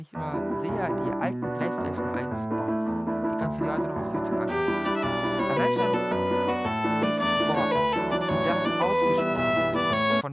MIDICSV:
0, 0, Header, 1, 3, 480
1, 0, Start_track
1, 0, Tempo, 362319
1, 171, Time_signature, 6, 3, 24, 8
1, 13533, End_track
2, 0, Start_track
2, 0, Title_t, "Fiddle"
2, 0, Program_c, 0, 110
2, 5939, Note_on_c, 0, 67, 75
2, 6431, Note_on_c, 0, 74, 80
2, 6451, Note_off_c, 0, 67, 0
2, 6566, Note_off_c, 0, 74, 0
2, 6574, Note_on_c, 0, 76, 59
2, 6657, Note_on_c, 0, 74, 72
2, 6677, Note_off_c, 0, 76, 0
2, 7139, Note_on_c, 0, 73, 78
2, 7159, Note_off_c, 0, 74, 0
2, 7374, Note_on_c, 0, 71, 91
2, 7394, Note_off_c, 0, 73, 0
2, 7636, Note_off_c, 0, 71, 0
2, 7645, Note_on_c, 0, 71, 73
2, 7864, Note_on_c, 0, 69, 69
2, 7884, Note_off_c, 0, 71, 0
2, 8103, Note_on_c, 0, 71, 78
2, 8123, Note_off_c, 0, 69, 0
2, 8589, Note_on_c, 0, 66, 78
2, 8609, Note_off_c, 0, 71, 0
2, 8809, Note_on_c, 0, 69, 84
2, 8829, Note_off_c, 0, 66, 0
2, 9310, Note_on_c, 0, 74, 77
2, 9330, Note_off_c, 0, 69, 0
2, 9509, Note_off_c, 0, 74, 0
2, 9517, Note_on_c, 0, 74, 91
2, 9980, Note_off_c, 0, 74, 0
2, 10005, Note_on_c, 0, 73, 82
2, 10219, Note_on_c, 0, 71, 99
2, 10239, Note_off_c, 0, 73, 0
2, 10501, Note_on_c, 0, 69, 82
2, 10521, Note_off_c, 0, 71, 0
2, 10737, Note_off_c, 0, 69, 0
2, 10745, Note_on_c, 0, 74, 76
2, 10807, Note_off_c, 0, 74, 0
2, 10882, Note_on_c, 0, 74, 60
2, 10971, Note_on_c, 0, 73, 88
2, 10991, Note_off_c, 0, 74, 0
2, 11463, Note_on_c, 0, 74, 82
2, 11483, Note_off_c, 0, 73, 0
2, 11681, Note_on_c, 0, 71, 100
2, 11701, Note_off_c, 0, 74, 0
2, 12159, Note_on_c, 0, 76, 81
2, 12179, Note_off_c, 0, 71, 0
2, 12399, Note_off_c, 0, 76, 0
2, 12408, Note_on_c, 0, 76, 86
2, 12863, Note_off_c, 0, 76, 0
2, 12915, Note_on_c, 0, 74, 88
2, 13154, Note_on_c, 0, 73, 108
2, 13174, Note_off_c, 0, 74, 0
2, 13533, Note_off_c, 0, 73, 0
2, 13533, End_track
3, 0, Start_track
3, 0, Title_t, "Upright piano"
3, 0, Program_c, 1, 0
3, 193, Note_on_c, 1, 40, 49
3, 444, Note_on_c, 1, 62, 39
3, 445, Note_on_c, 1, 55, 40
3, 451, Note_on_c, 1, 64, 42
3, 639, Note_off_c, 1, 55, 0
3, 652, Note_off_c, 1, 62, 0
3, 658, Note_off_c, 1, 40, 0
3, 658, Note_off_c, 1, 64, 0
3, 659, Note_on_c, 1, 55, 36
3, 672, Note_on_c, 1, 62, 33
3, 678, Note_on_c, 1, 64, 43
3, 909, Note_on_c, 1, 35, 45
3, 1052, Note_off_c, 1, 55, 0
3, 1061, Note_off_c, 1, 62, 0
3, 1064, Note_off_c, 1, 64, 0
3, 1175, Note_on_c, 1, 55, 43
3, 1180, Note_on_c, 1, 62, 35
3, 1187, Note_on_c, 1, 64, 44
3, 1373, Note_off_c, 1, 55, 0
3, 1376, Note_off_c, 1, 35, 0
3, 1377, Note_off_c, 1, 62, 0
3, 1381, Note_off_c, 1, 64, 0
3, 1392, Note_on_c, 1, 55, 35
3, 1396, Note_on_c, 1, 62, 39
3, 1401, Note_on_c, 1, 64, 44
3, 1573, Note_off_c, 1, 55, 0
3, 1575, Note_off_c, 1, 62, 0
3, 1578, Note_off_c, 1, 64, 0
3, 1622, Note_on_c, 1, 47, 51
3, 1885, Note_on_c, 1, 59, 41
3, 1890, Note_on_c, 1, 62, 43
3, 1903, Note_on_c, 1, 66, 40
3, 2093, Note_off_c, 1, 47, 0
3, 2107, Note_off_c, 1, 59, 0
3, 2109, Note_off_c, 1, 62, 0
3, 2118, Note_off_c, 1, 66, 0
3, 2127, Note_on_c, 1, 59, 44
3, 2129, Note_on_c, 1, 62, 36
3, 2138, Note_on_c, 1, 66, 52
3, 2357, Note_on_c, 1, 42, 48
3, 2510, Note_off_c, 1, 59, 0
3, 2511, Note_off_c, 1, 62, 0
3, 2517, Note_off_c, 1, 66, 0
3, 2608, Note_on_c, 1, 59, 46
3, 2618, Note_on_c, 1, 66, 48
3, 2619, Note_on_c, 1, 62, 38
3, 2821, Note_off_c, 1, 62, 0
3, 2822, Note_off_c, 1, 42, 0
3, 2826, Note_off_c, 1, 59, 0
3, 2832, Note_off_c, 1, 66, 0
3, 2841, Note_on_c, 1, 62, 35
3, 2846, Note_on_c, 1, 59, 45
3, 2852, Note_on_c, 1, 66, 42
3, 3019, Note_off_c, 1, 62, 0
3, 3022, Note_off_c, 1, 59, 0
3, 3026, Note_off_c, 1, 66, 0
3, 3061, Note_on_c, 1, 45, 51
3, 3317, Note_on_c, 1, 57, 45
3, 3327, Note_on_c, 1, 62, 36
3, 3333, Note_on_c, 1, 64, 42
3, 3529, Note_off_c, 1, 62, 0
3, 3531, Note_off_c, 1, 57, 0
3, 3534, Note_off_c, 1, 45, 0
3, 3535, Note_off_c, 1, 64, 0
3, 3549, Note_on_c, 1, 62, 34
3, 3551, Note_on_c, 1, 57, 44
3, 3554, Note_on_c, 1, 64, 51
3, 3788, Note_on_c, 1, 40, 52
3, 3940, Note_off_c, 1, 62, 0
3, 3941, Note_off_c, 1, 57, 0
3, 3943, Note_off_c, 1, 64, 0
3, 4060, Note_on_c, 1, 57, 39
3, 4068, Note_on_c, 1, 62, 35
3, 4070, Note_on_c, 1, 64, 46
3, 4258, Note_off_c, 1, 40, 0
3, 4261, Note_off_c, 1, 57, 0
3, 4272, Note_off_c, 1, 62, 0
3, 4274, Note_off_c, 1, 64, 0
3, 4281, Note_on_c, 1, 57, 37
3, 4292, Note_on_c, 1, 62, 39
3, 4294, Note_on_c, 1, 64, 49
3, 4460, Note_off_c, 1, 57, 0
3, 4466, Note_off_c, 1, 62, 0
3, 4467, Note_off_c, 1, 64, 0
3, 4508, Note_on_c, 1, 38, 52
3, 4776, Note_on_c, 1, 54, 45
3, 4776, Note_on_c, 1, 62, 44
3, 4782, Note_on_c, 1, 64, 47
3, 4978, Note_off_c, 1, 38, 0
3, 4981, Note_off_c, 1, 54, 0
3, 4988, Note_off_c, 1, 62, 0
3, 4993, Note_off_c, 1, 64, 0
3, 5001, Note_on_c, 1, 54, 42
3, 5008, Note_on_c, 1, 62, 39
3, 5013, Note_on_c, 1, 64, 45
3, 5240, Note_on_c, 1, 33, 50
3, 5387, Note_off_c, 1, 54, 0
3, 5392, Note_off_c, 1, 62, 0
3, 5395, Note_off_c, 1, 64, 0
3, 5477, Note_on_c, 1, 54, 43
3, 5489, Note_on_c, 1, 62, 38
3, 5490, Note_on_c, 1, 64, 49
3, 5693, Note_off_c, 1, 54, 0
3, 5705, Note_off_c, 1, 33, 0
3, 5707, Note_off_c, 1, 64, 0
3, 5708, Note_off_c, 1, 62, 0
3, 5713, Note_on_c, 1, 54, 49
3, 5727, Note_on_c, 1, 64, 50
3, 5728, Note_on_c, 1, 62, 40
3, 5895, Note_off_c, 1, 54, 0
3, 5903, Note_off_c, 1, 64, 0
3, 5904, Note_off_c, 1, 62, 0
3, 5942, Note_on_c, 1, 40, 55
3, 6185, Note_on_c, 1, 55, 44
3, 6201, Note_on_c, 1, 62, 39
3, 6202, Note_on_c, 1, 64, 44
3, 6415, Note_off_c, 1, 40, 0
3, 6415, Note_off_c, 1, 55, 0
3, 6419, Note_off_c, 1, 62, 0
3, 6428, Note_off_c, 1, 64, 0
3, 6434, Note_on_c, 1, 55, 38
3, 6439, Note_on_c, 1, 62, 41
3, 6448, Note_on_c, 1, 64, 49
3, 6667, Note_on_c, 1, 35, 53
3, 6824, Note_off_c, 1, 55, 0
3, 6826, Note_off_c, 1, 62, 0
3, 6831, Note_off_c, 1, 64, 0
3, 6923, Note_on_c, 1, 55, 39
3, 6934, Note_on_c, 1, 62, 37
3, 6937, Note_on_c, 1, 64, 47
3, 7129, Note_off_c, 1, 62, 0
3, 7131, Note_off_c, 1, 55, 0
3, 7138, Note_off_c, 1, 35, 0
3, 7145, Note_off_c, 1, 64, 0
3, 7149, Note_on_c, 1, 62, 41
3, 7150, Note_on_c, 1, 55, 46
3, 7164, Note_on_c, 1, 64, 44
3, 7332, Note_off_c, 1, 62, 0
3, 7333, Note_off_c, 1, 55, 0
3, 7342, Note_off_c, 1, 64, 0
3, 7382, Note_on_c, 1, 47, 51
3, 7627, Note_on_c, 1, 54, 44
3, 7634, Note_on_c, 1, 59, 43
3, 7640, Note_on_c, 1, 62, 44
3, 7835, Note_off_c, 1, 54, 0
3, 7848, Note_off_c, 1, 59, 0
3, 7848, Note_off_c, 1, 62, 0
3, 7855, Note_off_c, 1, 47, 0
3, 7855, Note_on_c, 1, 54, 43
3, 7867, Note_on_c, 1, 59, 36
3, 7868, Note_on_c, 1, 62, 51
3, 8095, Note_on_c, 1, 42, 56
3, 8252, Note_off_c, 1, 54, 0
3, 8259, Note_off_c, 1, 59, 0
3, 8259, Note_off_c, 1, 62, 0
3, 8348, Note_on_c, 1, 54, 43
3, 8356, Note_on_c, 1, 59, 38
3, 8360, Note_on_c, 1, 62, 49
3, 8548, Note_off_c, 1, 54, 0
3, 8554, Note_off_c, 1, 62, 0
3, 8556, Note_off_c, 1, 59, 0
3, 8568, Note_on_c, 1, 54, 44
3, 8571, Note_off_c, 1, 42, 0
3, 8574, Note_on_c, 1, 62, 45
3, 8576, Note_on_c, 1, 59, 42
3, 8759, Note_off_c, 1, 54, 0
3, 8763, Note_off_c, 1, 62, 0
3, 8764, Note_off_c, 1, 59, 0
3, 8802, Note_on_c, 1, 45, 53
3, 9062, Note_on_c, 1, 57, 42
3, 9064, Note_on_c, 1, 52, 46
3, 9070, Note_on_c, 1, 62, 48
3, 9271, Note_off_c, 1, 52, 0
3, 9275, Note_off_c, 1, 57, 0
3, 9280, Note_off_c, 1, 62, 0
3, 9283, Note_off_c, 1, 45, 0
3, 9291, Note_on_c, 1, 52, 40
3, 9295, Note_on_c, 1, 57, 37
3, 9300, Note_on_c, 1, 62, 49
3, 9542, Note_on_c, 1, 40, 57
3, 9688, Note_off_c, 1, 52, 0
3, 9691, Note_off_c, 1, 57, 0
3, 9693, Note_off_c, 1, 62, 0
3, 9802, Note_on_c, 1, 52, 45
3, 9803, Note_on_c, 1, 57, 38
3, 9808, Note_on_c, 1, 62, 50
3, 9998, Note_off_c, 1, 52, 0
3, 10002, Note_off_c, 1, 57, 0
3, 10005, Note_off_c, 1, 62, 0
3, 10013, Note_off_c, 1, 40, 0
3, 10018, Note_on_c, 1, 52, 45
3, 10021, Note_on_c, 1, 57, 44
3, 10025, Note_on_c, 1, 62, 51
3, 10204, Note_off_c, 1, 52, 0
3, 10206, Note_off_c, 1, 57, 0
3, 10209, Note_off_c, 1, 62, 0
3, 10265, Note_on_c, 1, 38, 56
3, 10533, Note_on_c, 1, 54, 44
3, 10535, Note_on_c, 1, 52, 43
3, 10546, Note_on_c, 1, 62, 47
3, 10734, Note_off_c, 1, 38, 0
3, 10734, Note_off_c, 1, 52, 0
3, 10741, Note_off_c, 1, 54, 0
3, 10745, Note_off_c, 1, 62, 0
3, 10753, Note_on_c, 1, 52, 41
3, 10761, Note_on_c, 1, 54, 40
3, 10765, Note_on_c, 1, 62, 51
3, 10987, Note_on_c, 1, 33, 59
3, 11140, Note_off_c, 1, 52, 0
3, 11145, Note_off_c, 1, 54, 0
3, 11147, Note_off_c, 1, 62, 0
3, 11246, Note_on_c, 1, 52, 40
3, 11249, Note_on_c, 1, 54, 36
3, 11252, Note_on_c, 1, 62, 52
3, 11443, Note_off_c, 1, 52, 0
3, 11447, Note_off_c, 1, 54, 0
3, 11454, Note_off_c, 1, 33, 0
3, 11461, Note_off_c, 1, 62, 0
3, 11463, Note_on_c, 1, 52, 39
3, 11467, Note_on_c, 1, 54, 41
3, 11481, Note_on_c, 1, 62, 43
3, 11646, Note_off_c, 1, 52, 0
3, 11648, Note_off_c, 1, 54, 0
3, 11657, Note_off_c, 1, 62, 0
3, 11683, Note_on_c, 1, 40, 46
3, 11943, Note_on_c, 1, 52, 40
3, 11950, Note_on_c, 1, 55, 39
3, 11955, Note_on_c, 1, 59, 41
3, 12143, Note_off_c, 1, 52, 0
3, 12146, Note_off_c, 1, 55, 0
3, 12154, Note_off_c, 1, 59, 0
3, 12161, Note_off_c, 1, 40, 0
3, 12163, Note_on_c, 1, 52, 43
3, 12166, Note_on_c, 1, 55, 37
3, 12174, Note_on_c, 1, 59, 53
3, 12401, Note_on_c, 1, 35, 46
3, 12560, Note_off_c, 1, 52, 0
3, 12562, Note_off_c, 1, 55, 0
3, 12567, Note_off_c, 1, 59, 0
3, 12665, Note_on_c, 1, 52, 46
3, 12675, Note_on_c, 1, 59, 45
3, 12677, Note_on_c, 1, 55, 37
3, 12869, Note_off_c, 1, 52, 0
3, 12875, Note_off_c, 1, 55, 0
3, 12879, Note_off_c, 1, 35, 0
3, 12883, Note_off_c, 1, 59, 0
3, 12889, Note_on_c, 1, 52, 43
3, 12895, Note_on_c, 1, 55, 41
3, 12903, Note_on_c, 1, 59, 47
3, 13076, Note_off_c, 1, 52, 0
3, 13080, Note_off_c, 1, 55, 0
3, 13085, Note_off_c, 1, 59, 0
3, 13111, Note_on_c, 1, 45, 53
3, 13376, Note_on_c, 1, 57, 43
3, 13379, Note_on_c, 1, 59, 36
3, 13389, Note_on_c, 1, 61, 54
3, 13533, Note_off_c, 1, 45, 0
3, 13533, Note_off_c, 1, 57, 0
3, 13533, Note_off_c, 1, 59, 0
3, 13533, Note_off_c, 1, 61, 0
3, 13533, End_track
0, 0, End_of_file